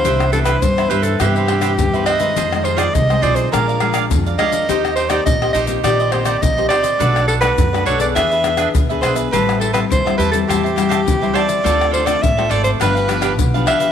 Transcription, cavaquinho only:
\new Staff \with { instrumentName = "Cavaquinho" } { \time 4/4 \key c \major \tempo 4 = 103 <g' b' c'' e''>8 <g' b' c'' e''>16 <g' b' c'' e''>16 r16 <b' c'' e''>16 <g' b' c'' e''>8 <g' b' c'' e''>16 <b' c'' e''>16 <g' b' c'' e''>16 <g' b' c'' e''>16 r16 <b' c'' e''>16 <g' b' c'' e''>16 <b' c'' e''>16 | <f' aes' c'' ees''>8 <f' aes' c'' ees''>16 <f' aes' c'' ees''>16 r16 <aes' c'' ees''>16 <f' aes' c'' ees''>8 <aes' bes' d'' f''>16 <bes' d'' f''>16 <aes' bes' d'' f''>16 <aes' bes' d'' f''>16 r16 <bes' d'' f''>16 <aes' bes' d'' f''>16 <bes' d'' f''>16 | <ees' g' c'' ees''>8 <ees' g' c'' ees''>16 <ees' g' c'' ees''>16 r16 <g' c'' ees''>16 <ees' g' c'' ees''>8 <ees' g' c'' ees''>16 <g' c'' ees''>16 <ees' g' c'' ees''>16 <ees' g' c'' ees''>16 r16 <g' c'' ees''>16 <ees' g' c'' ees''>16 <g' c'' ees''>16 | <d' a' b' d''>8 <d' a' b' d''>16 <d' a' b' d''>16 r16 <a' b' d''>16 <d' a' b' d''>8 <d' gis' b' e''>16 <gis' b' e''>16 <d' gis' b' e''>16 <d' gis' b' e''>16 r16 <gis' b' e''>16 <d' gis' b' e''>16 <gis' b' e''>16 |
<g' c'' e'' a''>8 <g' c'' e'' a''>16 <g' c'' e'' a''>16 r16 <c'' e'' a''>16 <g' c'' e'' a''>8 <g' c'' e'' a''>16 <c'' e'' a''>16 <g' c'' e'' a''>16 <g' c'' e'' a''>16 r16 <c'' e'' a''>16 <g' c'' e'' a''>16 <c'' e'' a''>16 | <f' a' c'' d''>8 <f' a' c'' d''>16 <f' a' c'' d''>16 r16 <a' c'' d''>16 <f' a' c'' d''>8 <d' g' b' f''>16 <g' b' f''>16 <d' g' b' f''>16 <d' g' b' f''>16 r16 <g' b' f''>16 <d' g' b' f''>16 <g' b' f''>16 | }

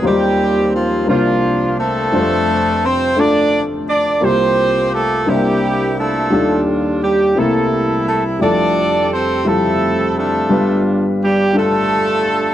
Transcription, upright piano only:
<<
  \new Staff \with { instrumentName = "Upright piano" } { \time 6/8 \key f \major \tempo 4. = 57 <ges g ees' f' c''>4 r8 <bes d' f' c''>4 r8 | <g a d' f' c''>4 r8 <a d' f' a'>4 r8 | <bes f' g' c''>4 r8 <bes d' e' c''>4 r8 | <g d' f' a'>4 r8 <g bes c' e'>4 r8 |
<g e' f' a'>4 r8 <f g e' a'>4 r8 | <g d' f' b'>4 r8 <g d' f' a'>4 r8 | }
  \new Staff \with { instrumentName = "Upright piano" } { \clef bass \time 6/8 \key f \major <ees, ees>4. <c, c>4. | <f,, f,>2. | <c, c>4. <c, c>4. | <ees, ees>4. <c, c>4. |
<f,, f,>2. | <g,, g,>2. | }
>>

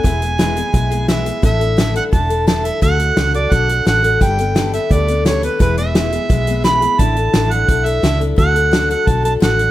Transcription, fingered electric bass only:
\new Staff \with { instrumentName = "Fingered electric bass" } { \clef bass \time 4/4 \key e \dorian \tempo 4 = 173 e,,2 b,,2 | a,,2 e,,2 | d,4 cis,4 b,,4 a,,4 | g,,2 d,2 |
e,,2 b,,2 | a,,4 a,,4 b,,4 cis,4 | d,2 b,,4 a,,4 | }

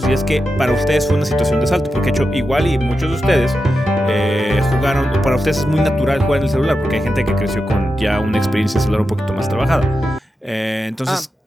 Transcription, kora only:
<<
  \new Staff \with { instrumentName = "Kora" } { \time 12/8 \key g \mixolydian \tempo 4. = 94 <e' g'>4 c''8 d''4 c''4 e''4. b'4~ | b'8 g''16 f''16 e''16 f''16 e''16 d''16 c''16 b'16 c''16 d''16 c''16 b'16 a'16 g'16 b'16 a'16 g'16 f'16 g'16 f'16 e'16 d'16~ | d'16 r8. b'8 b'4. r8 a'4 b'4 b'8~ | b'8 r8 e'8 e'4. r8 d'4 e'4 e'8 | }
  \new Staff \with { instrumentName = "Kora" } { \clef bass \time 12/8 \key g \mixolydian g,4 r8 d4 r8 d4 r8 g,4 r8 | c4 r8 g4 r8 g4 r8 c4 r8 | g,4 r8 g4 g4 r8 g,4 g,4 | c4 r8 c'4 c'4 r8 c4 c4 | }
>>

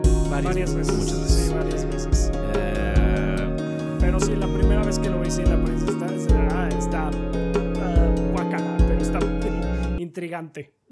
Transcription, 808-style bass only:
\new Staff \with { instrumentName = "808-style bass" } { \clef bass \time 4/4 \key ees \minor \tempo 4 = 72 ees,,4. ees,,4 ees,,8. bes,,16 ees,,8~ | ees,,16 r8 ees,,8 ges,,16 ees,,4 ees,,8 r8 f,,8~ | f,,4. f,,8 r8 f,,4 ces,8 | }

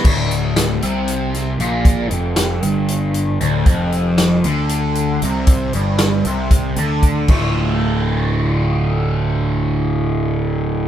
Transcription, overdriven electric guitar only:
\new Staff \with { instrumentName = "Overdriven electric guitar" } { \clef bass \time 7/8 \key d \minor \tempo 4 = 116 d,4. c4. bes,8~ | bes,8 f,4 g,4. d,8 | f,4. d4. c8~ | c8 g,4 c4 d4 |
<d, a, d a f'>2.~ <d, a, d a f'>8~ | <d, a, d a f'>2.~ <d, a, d a f'>8 | }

